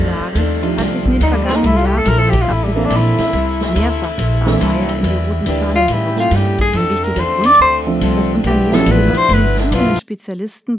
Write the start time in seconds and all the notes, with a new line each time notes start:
Already playing: F2 C3 D#3 G3 A3 D4 F4 A4
0.20 muted upright bass stroke
0.35 D#2 F2 D#3 A3 D4, kick, hi-hat pedal, ride
0.63 F3 A3 D4 D#4 G4, ride
0.77 C2 F2 D#3 A3 D4, kick, snare, ride
1.06 kick
1.20 D2 F2 D#3 A3 D4 D#4, kick, hi-hat pedal, ride
1.34 G3
1.45 C4, ride
1.49 snare
1.55 D#4
1.62 C2 C3 A#3 E4 A4, kick, ride
1.76 F4
1.86 G4
1.98 A4
2.04 A#1 C3 A#3 E4 A4 A#4, kick, hi-hat pedal, ride
2.19 A4
2.30 G4, kick, ride
2.42 F4
2.47 A1 C3 A#3 E4 A4, kick
2.52 E4
2.64 G3
2.73 E3 A#3 C4 D4 A4
2.85 D4
2.90 A#1 C3 A#3 E4 A4, kick, hi-hat pedal, ride
2.96 E4
3.18 muted upright bass stroke, snare, ride
3.32 C2 C3 A#3 E4 A4, kick, ride
3.61 snare
3.75 D2 C3 A#3 E4 A4, kick, hi-hat pedal, ride
4.04 ride
4.17 A#1 C3 A#3 E4 A4, kick, ride
4.46 E3 A#3 C4 D4 A4, snare
4.60 C2 C3 A#3 E4 A4, kick, hi-hat pedal, ride
4.89 ride
5.03 E2 D3 E3 G3 A#3 D4 G4, kick, ride
5.46 D2 E3 A#3 D4 G4, kick, hi-hat pedal, ride
5.76 F4
5.88 A2 C#3 G3 A#3 C#4 G4, kick, ride
5.92 E4
6.16 G3 A#3 C#4 E4 F4 A4
6.31 G2 A2 G3 A#3 C#4, kick, snare, hi-hat pedal, ride
6.36 G4
6.58 G#4, kick, ride
6.73 F2 D3 A3 C4 D4 F4 A4, kick, ride
7.04 A#4
7.16 E2 D3 C4 F4 A4 C5, kick, hi-hat pedal, ride
7.43 D5, ride
7.59 D2 D3 C4 F4 A4 C5, kick
7.87 F3 A3 C4 D4 A4
8.01 C2 D3 C4 F4 A4, kick, hi-hat pedal, ride
8.44 B1 G2 F3 A3 B3 E4 G4, kick, ride
8.48 E4
8.72 F3 A3 B3 E4 G4 A4, snare
8.86 A1 G2 F3 B3 E4, kick, hi-hat pedal, ride
8.91 B4
9.14 C5, ride
9.29 G1 G2 F3 B3 E4, kick, ride
9.33 B4
9.57 D4, snare
9.71 B1 G2 F3 B3 E4 F4, kick, hi-hat pedal, ride